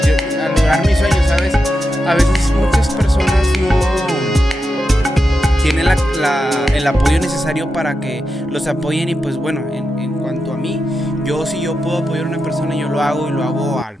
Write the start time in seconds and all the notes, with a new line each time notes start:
Already playing: C#3 E3 G#3 C#4 D#4 E4 C#5 F#5
0.03 C#4, kick, cabasa
0.19 finger snap, cabasa
0.30 C#4, cabasa
0.46 C5
0.57 G#1 E5, cabasa
0.73 C#4, cabasa, low woodblock
0.84 C#2 C#4 D#5, kick, cabasa
1.00 C5
1.11 C#2 C#5, kick, cabasa, low woodblock
1.27 cabasa
1.38 C#4, finger snap, cabasa
1.54 G#1 G#4, low woodblock
1.65 C#5, cabasa
1.81 cabasa
1.93 cabasa
2.19 G#1 C#4, cabasa
2.35 finger snap, cabasa
2.46 C#4, cabasa
2.62 C5
2.73 C#2, cabasa, low woodblock
2.89 C#4, cabasa
3.00 C#2 C#4 F#4, kick, cabasa
3.16 C5
3.21 G#4
3.27 C#2 F#4, kick, cabasa, low woodblock
3.44 cabasa
3.54 C#4, finger snap, cabasa
3.70 G#1 G#4, low woodblock
3.81 C5, kick, cabasa
3.97 cabasa
4.09 G#4, cabasa
4.35 C#4, kick, cabasa
4.51 finger snap, cabasa
4.62 C#4, cabasa
4.78 C5
4.89 G#1 A4, cabasa
5.05 C#4, cabasa, low woodblock
5.16 C#2 C#4 G#4, kick, cabasa
5.32 C5
5.43 C#2, kick, cabasa, low woodblock
5.59 cabasa
5.70 C#4, finger snap, cabasa
5.86 G#1 G#4, low woodblock
5.98 C5, kick, cabasa
6.14 cabasa
6.25 cabasa
6.52 C#4, cabasa
6.68 G#1, finger snap, cabasa
6.79 C#4, cabasa
6.94 G#1 C5
7.06 C#2, cabasa, low woodblock
7.21 C#4, cabasa
7.33 C#3 E3 G#3 D#4 E4